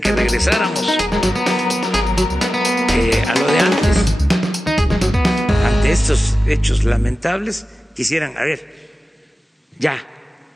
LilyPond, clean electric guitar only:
\new Staff \with { instrumentName = "Clean electric guitar" } { \time 4/4 \key gis \minor \tempo 4 = 127 gis16 gis16 r4 r16 dis'16 gis'16 gis16 fis16 b4 r16 | gis'16 r16 fis16 r16 b16 b4 r8. b16 b16 fis16 cis'16 | gis16 gis16 r4 r16 dis'16 gis'16 gis16 fis16 b8. gis8~ | gis8 r2. r8 |
r1 | }